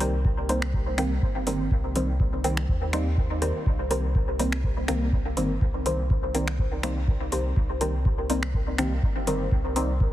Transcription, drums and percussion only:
0.00 open hi-hat medium
0.25 kick loud
0.49 open hi-hat medium
0.62 finger snap medium
0.74 kick loud
0.98 finger snap medium
0.98 open hi-hat medium
1.22 kick loud
1.47 open hi-hat medium
1.71 kick loud
1.96 open hi-hat medium
2.20 kick loud
2.44 open hi-hat medium
2.57 finger snap medium
2.69 kick loud
2.93 finger snap medium
2.93 open hi-hat medium
3.17 kick loud
3.42 open hi-hat medium
3.66 kick loud
3.91 open hi-hat medium
4.15 kick loud
4.39 open hi-hat medium
4.52 finger snap medium
4.64 kick loud
4.88 finger snap medium
4.88 open hi-hat medium
5.13 kick loud
5.37 open hi-hat medium
5.61 kick loud
5.86 open hi-hat medium
6.10 kick loud
6.35 open hi-hat medium
6.48 finger snap medium
6.59 kick loud
6.83 finger snap medium
6.83 open hi-hat medium
7.08 kick loud
7.32 open hi-hat medium
7.56 kick loud
7.81 open hi-hat medium
8.05 kick loud
8.30 open hi-hat medium
8.43 finger snap medium
8.54 kick loud
8.78 finger snap medium
8.78 open hi-hat medium
9.03 kick loud
9.27 open hi-hat medium
9.52 kick loud
9.76 open hi-hat medium
10.00 kick loud

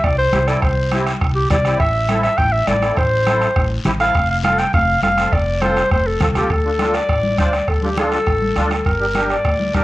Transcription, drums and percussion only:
0.04 bombo low medium
0.04 bombo rim loud
0.04 high conga soft
0.04 long guiro medium
0.33 bombo rim medium
0.33 high conga medium
0.33 short guiro medium
0.48 bombo rim medium
0.48 short guiro medium
0.62 bombo low medium
0.62 bombo rim medium
0.62 high conga soft
0.62 long guiro medium
0.92 bombo rim medium
0.92 high conga medium
0.92 short guiro medium
1.06 bombo rim medium
1.06 short guiro medium
1.21 bombo low medium
1.21 bombo rim medium
1.21 high conga soft
1.21 long guiro medium
1.50 bombo low medium
1.50 bombo rim medium
1.50 high conga medium
1.50 low conga medium
1.50 short guiro medium
1.65 bombo rim medium
1.65 short guiro medium
1.80 bombo low medium
1.80 bombo rim medium
1.80 high conga soft
1.80 long guiro medium
2.09 bombo rim medium
2.09 high conga medium
2.09 short guiro medium
2.23 bombo rim medium
2.23 short guiro medium
2.38 bombo low medium
2.38 bombo rim medium
2.38 high conga soft
2.38 long guiro medium
2.68 bombo rim medium
2.68 high conga medium
2.68 short guiro medium
2.82 bombo rim medium
2.82 short guiro medium
2.97 bombo low medium
2.97 bombo rim medium
2.97 high conga soft
2.97 long guiro medium
3.26 bombo rim medium
3.26 high conga medium
3.26 short guiro medium
3.41 bombo rim medium
3.41 short guiro medium
3.56 bombo low medium
3.56 bombo rim medium
3.56 high conga soft
3.56 long guiro medium
3.85 bombo rim medium
3.85 high conga medium
3.85 low conga medium
3.85 short guiro medium
4.00 bombo rim medium
4.00 short guiro medium
4.15 bombo low medium
4.15 bombo rim medium
4.15 high conga soft
4.15 long guiro medium
4.44 bombo rim loud
4.44 high conga medium
4.44 short guiro medium
4.58 bombo rim medium
4.58 short guiro medium
4.73 bombo low medium
4.73 bombo rim medium
4.73 high conga soft
4.73 long guiro medium
5.03 bombo rim medium
5.03 high conga medium
5.03 short guiro medium
5.18 bombo rim medium
5.18 short guiro medium
5.32 bombo low medium
5.32 bombo rim medium
5.32 high conga soft
5.32 long guiro medium
5.62 bombo rim medium
5.62 high conga medium
5.62 short guiro medium
5.77 bombo rim medium
5.77 short guiro medium
5.91 bombo low medium
5.91 bombo rim medium
5.91 high conga soft
5.91 long guiro medium
6.20 bombo low medium
6.20 bombo rim medium
6.20 high conga medium
6.20 low conga medium
6.20 short guiro medium
6.35 bombo rim medium
6.35 short guiro medium
6.50 bombo low medium
6.50 bombo rim medium
6.50 high conga soft
6.50 long guiro medium
6.79 bombo rim medium
6.79 high conga medium
6.79 short guiro medium
6.94 bombo rim medium
6.94 short guiro medium
7.09 bombo low medium
7.09 bombo rim medium
7.09 high conga soft
7.09 long guiro medium
7.24 high conga medium
7.38 bombo low medium
7.38 bombo rim medium
7.38 high conga medium
7.38 short guiro medium
7.53 bombo rim medium
7.53 short guiro medium
7.68 bombo low medium
7.68 bombo rim medium
7.68 high conga soft
7.68 long guiro medium
7.82 high conga medium
7.97 bombo rim medium
7.97 high conga medium
7.97 short guiro medium
8.12 bombo rim medium
8.12 short guiro medium
8.26 bombo low medium
8.26 bombo rim medium
8.26 high conga soft
8.26 long guiro medium
8.42 high conga medium
8.56 bombo rim medium
8.56 high conga medium
8.56 short guiro medium
8.71 bombo rim medium
8.71 short guiro medium
8.85 bombo low medium
8.85 bombo rim medium
8.85 high conga soft
8.85 long guiro medium
9.14 bombo rim medium
9.14 high conga medium
9.14 short guiro medium
9.30 bombo rim medium
9.30 short guiro medium
9.45 bombo low medium
9.45 bombo rim medium
9.45 high conga soft
9.45 long guiro medium
9.60 high conga medium
9.74 bombo low medium
9.74 bombo rim medium
9.74 high conga medium
9.74 short guiro medium

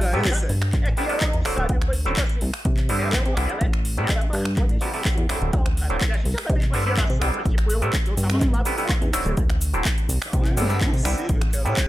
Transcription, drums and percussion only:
0.01 open hi-hat loud
0.14 closed hi-hat soft
0.25 kick medium
0.25 clap loud
0.25 closed hi-hat medium
0.38 closed hi-hat medium
0.49 open hi-hat loud
0.62 finger snap medium
0.73 kick loud
0.73 clap soft
0.73 closed hi-hat medium
0.86 closed hi-hat soft
0.97 open hi-hat medium
1.09 open hi-hat medium
1.21 kick loud
1.21 clap loud
1.21 closed hi-hat medium
1.33 closed hi-hat medium
1.45 finger snap medium
1.45 open hi-hat loud
1.58 closed hi-hat soft
1.69 kick loud
1.69 closed hi-hat medium
1.82 finger snap medium
1.82 closed hi-hat soft
1.93 open hi-hat loud
2.05 closed hi-hat soft
2.16 kick loud
2.16 clap loud
2.16 closed hi-hat medium
2.29 closed hi-hat medium
2.41 open hi-hat loud
2.54 finger snap medium
2.54 open hi-hat medium
2.65 kick loud
2.65 closed hi-hat medium
2.77 clap soft
2.77 closed hi-hat soft
2.89 open hi-hat loud
3.13 kick loud
3.13 clap loud
3.13 closed hi-hat medium
3.26 closed hi-hat soft
3.37 finger snap medium
3.37 open hi-hat loud
3.49 closed hi-hat soft
3.61 kick loud
3.61 closed hi-hat medium
3.73 finger snap medium
3.73 closed hi-hat soft
3.85 open hi-hat loud
3.97 closed hi-hat soft
4.09 kick loud
4.09 clap loud
4.09 closed hi-hat medium
4.21 closed hi-hat soft
4.33 open hi-hat loud
4.45 finger snap medium
4.57 kick loud
4.57 clap soft
4.57 closed hi-hat medium
4.69 closed hi-hat soft
4.81 open hi-hat loud
4.94 open hi-hat medium
5.05 kick loud
5.05 clap loud
5.05 closed hi-hat medium
5.18 closed hi-hat soft
5.29 finger snap medium
5.29 open hi-hat loud
5.42 closed hi-hat soft
5.53 kick loud
5.53 closed hi-hat medium
5.66 finger snap medium
5.66 closed hi-hat soft
5.77 open hi-hat loud
5.90 closed hi-hat soft
6.01 kick loud
6.01 clap loud
6.01 closed hi-hat medium
6.14 closed hi-hat soft
6.25 open hi-hat loud
6.38 finger snap medium
6.38 open hi-hat medium
6.50 kick loud
6.50 closed hi-hat medium
6.62 clap soft
6.62 closed hi-hat soft
6.74 open hi-hat loud
6.97 kick loud
6.97 clap loud
6.97 closed hi-hat medium
7.10 closed hi-hat soft
7.22 finger snap medium
7.22 open hi-hat loud
7.34 closed hi-hat soft
7.45 kick loud
7.45 closed hi-hat medium
7.45 shaker soft
7.58 finger snap medium
7.58 closed hi-hat soft
7.58 shaker soft
7.70 open hi-hat loud
7.70 shaker medium
7.82 closed hi-hat soft
7.82 shaker soft
7.93 kick loud
7.93 clap loud
7.93 closed hi-hat medium
7.93 shaker soft
8.06 closed hi-hat soft
8.06 shaker soft
8.17 open hi-hat loud
8.17 shaker medium
8.30 finger snap medium
8.30 shaker soft
8.41 kick loud
8.41 clap soft
8.41 closed hi-hat medium
8.41 shaker soft
8.54 closed hi-hat soft
8.54 shaker soft
8.65 open hi-hat loud
8.65 shaker medium
8.78 open hi-hat medium
8.78 shaker soft
8.89 kick loud
8.89 clap loud
8.89 closed hi-hat medium
8.89 shaker soft
9.02 closed hi-hat soft
9.02 shaker soft
9.13 finger snap medium
9.13 open hi-hat loud
9.13 shaker medium
9.26 closed hi-hat soft
9.26 shaker soft
9.37 kick loud
9.37 closed hi-hat medium
9.37 shaker soft
9.50 finger snap medium
9.50 closed hi-hat soft
9.50 shaker soft
9.61 open hi-hat loud
9.61 shaker medium
9.74 closed hi-hat soft
9.74 shaker soft
9.85 kick loud
9.85 clap loud
9.85 closed hi-hat medium
9.85 shaker soft
9.98 closed hi-hat soft
9.98 shaker soft
10.09 open hi-hat loud
10.09 shaker medium
10.22 finger snap medium
10.22 open hi-hat medium
10.22 shaker soft
10.33 kick loud
10.33 closed hi-hat medium
10.33 shaker soft
10.45 clap soft
10.45 closed hi-hat soft
10.45 shaker soft
10.57 open hi-hat loud
10.57 shaker medium
10.70 shaker soft
10.81 kick loud
10.81 clap loud
10.81 closed hi-hat medium
10.81 shaker soft
10.94 closed hi-hat soft
10.94 shaker soft
11.05 finger snap medium
11.05 open hi-hat loud
11.05 shaker medium
11.18 closed hi-hat soft
11.18 shaker soft
11.29 kick loud
11.29 closed hi-hat medium
11.29 shaker soft
11.41 finger snap medium
11.41 closed hi-hat soft
11.41 shaker soft
11.53 open hi-hat loud
11.53 shaker medium
11.66 closed hi-hat soft
11.66 shaker soft
11.77 kick loud
11.77 clap loud
11.77 closed hi-hat medium
11.77 shaker soft

